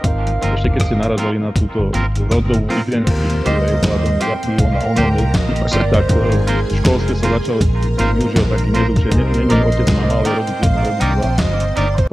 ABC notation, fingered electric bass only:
X:1
M:4/4
L:1/16
Q:"Swing 16ths" 1/4=79
K:Eb
V:1 name="Fingered electric bass" clef=bass
A,,,2 G,,,4 z3 G,,, A,,,2 G,,,2 z2 | E,,2 D,,2 E,,2 z2 C,, z D,, C,, B,,,2 G,,,2 | A,,,3 G,,, F,,,3 z B,,,2 A,,, z B,,,4 | C,,2 B,,,2 C,,2 z2 B,,, z C,, B,,, G,,,2 G,,,2 |]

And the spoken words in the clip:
Ešte keď ste naražali na túto tú rodovú identitu, hej, hľadom ja, ty, ona, ono, hej, Bože. tak eh, v školstve sa začal využívať taký neduch, že ne- není otec, mama, ale je rodič 1, rodič 2.